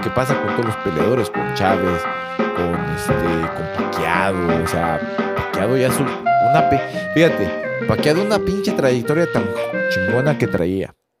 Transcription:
Already playing: C4
0.28 D#2 B3 D#4 G4 C5, bombo rim, high conga, short guiro
0.48 bombo rim, high conga, short guiro
0.63 F2 C4, bombo low, bombo rim, high conga, long guiro
0.99 F4 G#4 C5, bombo rim, high conga, short guiro
1.17 bombo rim, short guiro
1.33 C2 G#3, bombo low, bombo rim, high conga, low conga, long guiro
1.68 G#2 C4 F4 G#4 C5, bombo rim, high conga, short guiro
1.86 bombo rim, short guiro
2.04 F2, bombo low, bombo rim, high conga, long guiro
2.39 C4 F4 G#4 C5, bombo rim, high conga, short guiro
2.56 bombo rim, short guiro
2.73 C2 G#3, bombo low, bombo rim, high conga, low conga, long guiro
3.09 G#2 F4 G#4 C5, bombo low, bombo rim, high conga, short guiro
3.26 bombo rim, high conga, short guiro
3.43 G2 G3, bombo low, bombo rim, high conga, long guiro
3.77 F3 D4 G4 B4, bombo rim, high conga, short guiro
3.96 bombo rim, short guiro
4.13 D2 G3, bombo low, bombo rim, high conga, low conga, long guiro
4.31 F3
4.47 B2 G3 D4 G4 D5, bombo rim, high conga, short guiro
4.66 bombo rim, short guiro
4.83 G2, bombo low, bombo rim, high conga, long guiro
5.02 high conga
5.18 G3 D4 G4 B4, bombo rim, high conga, short guiro
5.36 B3, bombo rim, short guiro
5.52 D2 G3, bombo low, bombo rim, high conga, low conga, long guiro
5.88 D2 F3 D4 G4 B4, bombo rim, high conga, low conga, short guiro
6.05 bombo rim, high conga, short guiro
6.23 C2 F5, high conga, long guiro
6.57 D#4 G4 C5, high conga, short guiro
6.77 D#5, short guiro
6.92 G2 D#5, high conga, low conga, long guiro
7.27 G2 D#4 G4 C5, high conga, short guiro
7.46 high conga, short guiro
7.63 C2 C5, high conga, long guiro
7.81 A#4, high conga
7.98 D#4 G4 C5, high conga, short guiro
8.15 C5, short guiro
8.32 G2 G4, high conga, low conga, long guiro
8.67 G2 D#4 G4 D#5, high conga, short guiro
8.85 high conga, short guiro
9.03 A#1 A#4, high conga, long guiro
9.37 D4 F4 A#4, high conga, short guiro
9.56 D5, short guiro
9.73 F2 C5, high conga, low conga, long guiro
10.08 F2 D4 F4 A#4, high conga, short guiro
10.25 A#4, high conga, short guiro
10.43 A#1 A#4, high conga, low conga, long guiro

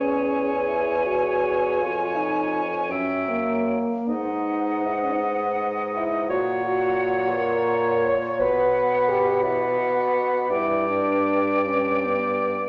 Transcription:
Already playing: E2 C#4 G#4 C#5 G#5
0.67 E4
1.06 F#4
1.81 F2 F4 B4
2.16 D#4
2.89 F#2 C#4 C#5 E5 G5
3.29 A#3
4.09 G#2 D#4 B4 D#5 F#5
4.86 E4
4.95 D#4
5.04 C#4
5.13 D#4
5.94 E4
6.29 A#2 F#4 C#5 F#5
6.65 F#4
7.30 B4
7.37 A#4
8.06 C#5
8.40 B2 B4 F#5
9.09 G4
9.43 E4 B4 D5 F#5
9.78 F#4
10.50 G2 E4 B4 D5 G5
10.87 D4
11.66 C#4
12.05 B3

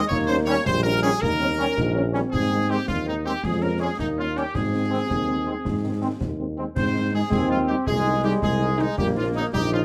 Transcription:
0.08 D#2 A#3 C#5, concert bass drum, snare, crash
0.12 C#5
0.27 D#3 G3 C#4 C5
0.46 D#3 G3 C#4 C#5
0.66 A#1 G3 C5, concert bass drum, snare
0.83 D#3 G3 C#4 A#4
1.02 D#3 G3 C#4 G#4
1.21 D#2 A#3 A#4, concert bass drum, snare
1.39 D#3 G3 C4 C#4
1.58 D#3 G3 C#4
1.77 A#1 D#4, concert bass drum, snare
1.95 D#3 G3 C#4
2.13 D#3 G3 C4 C#4, snare
2.32 G#2 G#4, concert bass drum, snare, crash
2.51 D#3 G#3 C4
2.69 D#3 G#3 C4 G4
2.88 D#2 F4, concert bass drum, snare
3.06 D#3 G#3 C4 D#4
3.25 D#3 G#3 C4 G4
3.43 F2 G#3 G#4, concert bass drum, snare
3.61 F3 G#3 C#4 A#4
3.80 F3 G#3 C#4 G#4
3.99 D#2 A#3 D#4, concert bass drum, snare
4.18 G3 A#3 C#4 F4
4.36 G3 A#3 C#4 G4, snare
4.54 G#2 C4 G#4, concert bass drum, snare, crash
4.74 D#3 G#3 C4
4.90 D#3 G#3 C4
5.10 D#2, concert bass drum, snare
5.28 D#3 G#3 C4
5.46 D#3 G#3 C4
5.65 G#2, concert bass drum, snare
5.84 D#3 G#3 C4
6.02 D#3 G#3 C4
6.21 D#2, concert bass drum, snare
6.39 D#3 G#3 C4
6.58 D#3 G#3 C4
6.76 G#2 C4 C5, concert bass drum, snare, crash
6.95 D#3 G#3 D#4
7.12 D#3 G#3 D#4 G#4
7.30 D#2 G#3 C4 G#4, concert bass drum, snare
7.49 D#3 F3 G#3 D#4 F4
7.67 D#3 G3 G#3 D#4 G4
7.86 C2 G#3 G#4, concert bass drum, snare
8.05 D#3 G#3 D#4
8.24 D#3 G3 G#3 D#4 G4
8.42 C2 G#3 G#4, concert bass drum, snare
8.60 D#3 G#3 D#4
8.78 D#3 G#3 D#4, snare
8.98 A#1 G3 A#3 G4, concert bass drum, snare, crash
9.15 D#3 F3 C#4 D#4 F4
9.34 D#3 C#4 D#4
9.52 A#1 G3 D#4 G4, concert bass drum, snare
9.72 D#3 F3 C#4 D#4 F4

